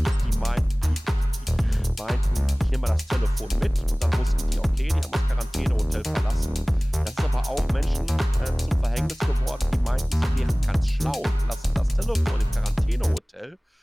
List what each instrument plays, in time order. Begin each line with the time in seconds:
0.06 kick, cross-stick, clap, cabasa
0.20 analog synth bass D#1, closed hi-hat
0.32 cabasa
0.45 closed hi-hat, cabasa
0.57 analog synth bass D#1, kick, cabasa
0.70 closed hi-hat
0.83 analog synth bass D#2, clap, cabasa
0.96 closed hi-hat, cabasa
1.08 kick, cross-stick, clap, cabasa
1.22 cabasa
1.34 cabasa
1.47 analog synth bass D#1, closed hi-hat, cabasa
1.59 analog synth bass D#1, kick, cabasa
1.72 closed hi-hat, cabasa
1.84 cabasa
1.97 closed hi-hat, cabasa
2.10 kick, cross-stick, clap, cabasa
2.23 analog synth bass G#1, closed hi-hat, cabasa
2.35 analog synth bass C#2, cabasa
2.49 closed hi-hat, cabasa
2.61 analog synth bass D#1, kick, cabasa
2.74 closed hi-hat
2.87 analog synth bass D#2, cabasa
2.99 closed hi-hat, cabasa
3.11 kick, cross-stick, clap, cabasa
3.25 cabasa
3.37 cabasa
3.50 analog synth bass D#1, closed hi-hat, cabasa
3.62 analog synth bass D#1, kick, cabasa
3.76 closed hi-hat, cabasa
3.88 cabasa
4.02 analog synth bass D#2, closed hi-hat, cabasa
4.13 kick, cross-stick, clap, cabasa
4.27 analog synth bass D#1, closed hi-hat
4.39 cabasa
4.52 closed hi-hat, cabasa
4.64 analog synth bass D#1, kick, cabasa
4.77 closed hi-hat
4.90 analog synth bass D#2, cabasa
5.03 closed hi-hat, cabasa
5.15 kick, cross-stick, clap, cabasa
5.29 cabasa
5.41 cabasa
5.54 analog synth bass D#1, closed hi-hat, cabasa
5.66 analog synth bass D#1, kick, cabasa
5.79 closed hi-hat, cabasa
5.92 cabasa
6.05 analog synth bass D#2, closed hi-hat, cabasa
6.17 kick, cross-stick, clap, cabasa
6.30 analog synth bass D#1, closed hi-hat
6.42 cabasa
6.56 closed hi-hat, cabasa
6.68 analog synth bass D#1, kick, cabasa
6.81 closed hi-hat
6.93 analog synth bass D#2, cabasa
7.07 closed hi-hat, cabasa
7.19 kick, cross-stick, clap, cabasa
7.32 cabasa
7.44 cabasa
7.57 analog synth bass D#1, closed hi-hat, cabasa
7.69 analog synth bass D#1, kick, cabasa
7.83 closed hi-hat, cabasa
7.95 cabasa
8.08 analog synth bass D#2, closed hi-hat, cabasa
8.20 kick, cross-stick, clap, cabasa
8.34 analog synth bass D#1, closed hi-hat
8.46 cabasa
8.59 closed hi-hat, cabasa
8.71 analog synth bass D#1, kick, cabasa
8.85 closed hi-hat
8.97 analog synth bass D#2, cabasa
9.10 closed hi-hat, cabasa
9.22 kick, cross-stick, clap, cabasa
9.36 cabasa
9.47 cabasa
9.61 analog synth bass D#1, closed hi-hat, cabasa
9.73 analog synth bass D#1, kick, cabasa
9.86 closed hi-hat, cabasa
9.99 cabasa
10.12 analog synth bass D#2, closed hi-hat, cabasa
10.23 kick, cross-stick, clap, cabasa
10.37 closed hi-hat
10.49 analog synth bass A#1, kick, cabasa
10.62 analog synth bass F#1, closed hi-hat, cabasa
10.74 analog synth bass D#1, kick, cabasa
10.88 closed hi-hat
11.00 analog synth bass D#2, cabasa
11.14 closed hi-hat, cabasa
11.25 kick, cross-stick, clap, cabasa
11.39 cabasa
11.51 cabasa
11.64 analog synth bass D#1, closed hi-hat, cabasa
11.76 analog synth bass D#1, kick, cabasa
11.90 closed hi-hat, cabasa
12.02 cabasa
12.15 analog synth bass D#2, closed hi-hat, cabasa
12.27 kick, cross-stick, clap, cabasa
12.40 analog synth bass D#1, closed hi-hat
12.53 cabasa
12.66 closed hi-hat, cabasa
12.78 analog synth bass D#1, kick, cabasa
12.91 closed hi-hat
13.03 analog synth bass D#2, cabasa